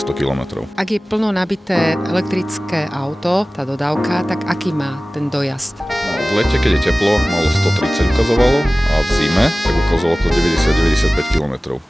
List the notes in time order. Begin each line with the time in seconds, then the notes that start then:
Already playing: G#3 C4 F4 G#4
1.75 G#2 A#3 C4 D#4 G4
3.95 G#2 A#3 C4 D#4 F4
5.80 A#4 G5
5.90 G#4 A#4 F5
6.08 G4 D#5
6.17 F4 C5 D5
6.35 D#4 C5
6.44 C2 A#3 C4 D#4 G4
6.73 D#5
6.90 A#1
7.17 C2 A#3 D4 D#4 G4
7.28 F5
7.45 D#2
7.54 G2 F5
7.81 A#3 D4 D#4 G4 D#5
8.00 C2
8.10 C2 C5
8.36 F#1 A#3 D4 D#4 G4 A#4
8.64 F1 G#4
9.09 F1 G#3 C4 F4 G#4
9.37 A#1
9.65 G#1 G#3 C4 F4 A#4
9.74 G#1
9.99 A4
10.04 A#4
10.20 F1
10.29 F1 G#3 C4 F4 G#4 C5
10.56 G#1 A#3 C4 D#4 G4 D#5
11.14 F5
11.30 G1